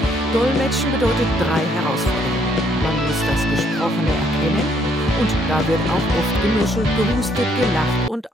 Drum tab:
CC |----------------|----------------|----------------|x---------------|
HH |o---o---o---o---|o---o---o---o---|o---o---o---o---|----o---o---o---|
SD |----o-------o---|----o-------o---|----o-------o-oo|----o--o-o--o---|
BD |o-------o-o-----|o-----o---o-----|o-------o-o-----|o-o---o-o-------|